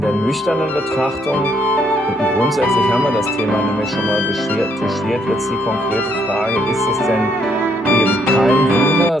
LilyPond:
<<
  \new Staff \with { instrumentName = "Violin" } { \time 3/4 \key c \major \tempo 4 = 139 c'''4. f'''8 e'''8. d'''16 | c'''16 d'''16 c'''8 a''8 g''8 a''8 c'''8 | b''4. e'''16 d'''16 c'''8. e'''16 | g'''4~ g'''16 f'''16 e'''16 d'''16 c'''16 b''16 a''16 b''16 |
c'''4. f'''8 e'''8. d'''16 | c'''16 d'''16 c'''8 a''4. r8 | d'''8 f'''8 e'''8 c'''8 d'''4 | }
  \new Staff \with { instrumentName = "Cello" } { \time 3/4 \key c \major r4 g'2 | a'2 a'4 | g'4 d'2 | e'2~ e'8 r8 |
g'2. | a'4 fis'4 e'4 | d'4 c'4 d'4 | }
  \new Staff \with { instrumentName = "Grand piano" } { \time 3/4 \key c \major <c, c>4 <e' g' c''>4 <e' g' c''>4 | <c, c>4 <d' fis' d''>4 <d' fis' d''>4 | <b,, b,>4 <d' g' d''>4 <c, c c' g' e''>4 | <g,, g,>4 <c' g' e''>4 <g,, g, b g' d''>4 |
<c, c>4 <g g' e''>4 <g g' e''>4 | <c, c>4 <a fis' d''>4 <a fis' d''>4 | <b,, b, g g' d''>4 <c, c g g' c''>4 <g,, g, g f' b'>4 | }
>>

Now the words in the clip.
der nüchternen Betrachtung, grundsätzlich haben wir das Thema nämlich schon mal touchiert, touchiert jetzt die konkrete Frage, ist es denn eben kein Wunder,